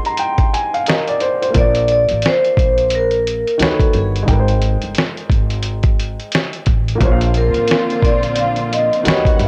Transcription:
Already playing: upright piano G#3 D#4 G#4 A#4 C5 C6, vibraphone G#4
0.05 upright piano A#5, closed hi-hat
0.17 upright piano G5, closed hi-hat
0.38 kick, closed hi-hat
0.54 upright piano G#5, closed hi-hat
0.74 upright piano F5, closed hi-hat
0.86 upright piano A#4 D#5, snare, closed hi-hat
1.08 upright piano D5, closed hi-hat
1.20 upright piano C5, closed hi-hat
1.42 upright piano C5, closed hi-hat
1.50 upright piano A#3 F4
1.54 upright bass A#1, upright piano A#4 C5, vibraphone D5, kick, closed hi-hat
1.60 upright piano D5
1.75 closed hi-hat
1.88 vibraphone D5, closed hi-hat
2.09 upright bass A1, closed hi-hat
2.22 snare, closed hi-hat
2.27 vibraphone C5
2.44 closed hi-hat
2.57 upright bass A#1, kick, closed hi-hat
2.78 closed hi-hat
2.89 vibraphone C5, closed hi-hat
2.95 vibraphone A#4
3.11 closed hi-hat
3.27 closed hi-hat
3.47 closed hi-hat
3.58 upright bass D#2, upright piano D#3 D#4 F#4, closed hi-hat
3.62 vibraphone A4, upright piano B4 C#5, snare
3.80 kick, closed hi-hat
3.93 upright bass G1, closed hi-hat
3.98 vibraphone G#4
4.16 closed hi-hat
4.23 upright piano G#3 D#4
4.28 upright bass G#1, upright piano A#4 G5, kick, closed hi-hat
4.33 upright piano B4
4.39 upright piano C5
4.48 closed hi-hat
4.62 closed hi-hat
4.82 upright bass G1, closed hi-hat
4.95 snare, closed hi-hat
5.17 closed hi-hat
5.30 upright bass G#1, kick, closed hi-hat
5.50 closed hi-hat
5.63 closed hi-hat
5.83 kick, closed hi-hat
6.00 closed hi-hat
6.20 closed hi-hat
6.32 snare, closed hi-hat
6.53 closed hi-hat
6.66 upright bass A1, kick, closed hi-hat
6.88 closed hi-hat
6.95 upright piano A#3 F4
7.00 upright bass A#1, string section D3 F3 A#3 C4 F4, upright piano A#4 C5, kick, closed hi-hat
7.05 upright piano C#5
7.12 upright piano F5
7.21 closed hi-hat
7.34 vibraphone A#4, closed hi-hat
7.54 upright bass A1, closed hi-hat
7.68 snare, closed hi-hat
7.90 closed hi-hat
8.02 upright bass A#1, vibraphone D5, kick, closed hi-hat
8.23 closed hi-hat
8.36 vibraphone F5, closed hi-hat
8.56 closed hi-hat
8.73 vibraphone D#5, closed hi-hat
8.93 closed hi-hat
9.03 upright bass D#2, upright piano D#3 D#4 F#4 G4 B4, string section D#3 G3 B3 C#4 F#5, closed hi-hat
9.08 upright piano C#5, snare
9.25 kick, closed hi-hat
9.39 upright bass G1, vibraphone E5, closed hi-hat

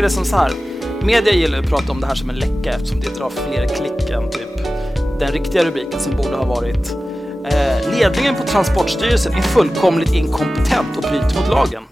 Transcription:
Already playing: sub bass A1, tine electric piano B3 C#4 G#4 A4
0.17 closed hi-hat
0.37 kick
0.48 tine electric piano E4 B4, muted nylon-string guitar stroke, cross-stick, closed hi-hat
0.81 sub bass B1, nylon-string guitar C#4 G#4 B4, closed hi-hat
1.01 sub bass B1, kick
1.13 nylon-string guitar C#4 G#4 B4, closed hi-hat
1.32 kick
1.46 sub bass C#2, closed hi-hat
1.64 kick
1.77 sub bass C2, tine electric piano D#3 F3 A#3 D4, cross-stick, closed hi-hat
1.99 sub bass A#1
2.10 sub bass D1, closed hi-hat
2.40 sub bass E1, tine electric piano F#3 A3 D4 A4, kick, closed hi-hat
2.72 closed hi-hat
2.92 kick
3.04 tine electric piano D4 B4, muted nylon-string guitar stroke, cross-stick, closed hi-hat
3.36 sub bass F#1, nylon-string guitar F#4 A4 D5, tine electric piano F#4 D5, closed hi-hat
3.56 sub bass F#1, kick
3.68 tine electric piano E4 C#5, nylon-string guitar F#4 A4 D5, closed hi-hat
3.99 sub bass G#1, kick, closed hi-hat
4.32 muted nylon-string guitar stroke, cross-stick, closed hi-hat
4.55 sub bass A1
4.64 sub bass D1, nylon-string guitar F#4 A4 D5, closed hi-hat
4.96 sub bass E1, tine electric piano D4 B4, kick, closed hi-hat
5.27 tine electric piano C#4 A4, closed hi-hat
5.59 tine electric piano D4 B4, muted nylon-string guitar stroke, cross-stick, closed hi-hat
5.92 sub bass F#1, tine electric piano F#3 A3 D4, nylon-string guitar F#4 A4 D5, closed hi-hat
6.12 sub bass F#1, kick
6.23 nylon-string guitar F#4 A4 D5, closed hi-hat
6.42 kick
6.55 sub bass G#1, closed hi-hat
6.75 kick
6.89 tine electric piano D4 A4
7.50 sub bass B1, tonewheel organ E3 A3 E4 C#5, tine electric piano E4 C#5, kick, closed hi-hat, crash, shaker
7.70 shaker
7.83 horn section C#3 A3 E4, tine electric piano D3 E3 A3, closed hi-hat, shaker
7.87 tine electric piano C#4
8.03 sub bass A1, kick, shaker
8.14 horn section D3 C#4 F#4, finger snap, muted nylon-string guitar stroke, snare, clap, closed hi-hat, shaker
8.35 shaker
8.47 sub bass B1, horn section A2 F#3 D4, nylon-string guitar E4 A4 D5, closed hi-hat, shaker
8.65 sub bass B1, kick, shaker
8.77 nylon-string guitar E4 A4, tine electric piano B4, closed hi-hat, shaker
8.81 tine electric piano D4, nylon-string guitar D5
8.98 sub bass B1, horn section C#3 A3 E4, shaker
9.10 sub bass B1, kick, closed hi-hat, shaker
9.30 horn section D3 C#4 F#4, shaker
9.42 tine electric piano D3 E3 A3 C#4, finger snap, muted nylon-string guitar stroke, snare, clap, closed hi-hat, shaker
9.65 shaker
9.75 nylon-string guitar E4 A4 D5, closed hi-hat
9.95 shaker
10.04 sub bass B1, tonewheel organ D#3 A3 B3 F#4, tine electric piano A4, kick, closed hi-hat, shaker
10.10 tine electric piano D#4
10.26 shaker
10.38 horn section B2 A3 D#4, tine electric piano D#3 A3 C#4, closed hi-hat, shaker
10.58 sub bass A1, kick, shaker
10.69 horn section D#3 B3 F#4, finger snap, muted nylon-string guitar stroke, snare, clap, closed hi-hat, shaker
10.92 shaker
11.02 sub bass B1, horn section A3 D4, nylon-string guitar F#4 A4 D#5, closed hi-hat, shaker
11.22 sub bass B1, kick, shaker
11.33 nylon-string guitar F#4 A4 D#5, closed hi-hat, shaker
11.52 horn section B2 A3 D#4, kick, shaker
11.66 sub bass B1, closed hi-hat, shaker

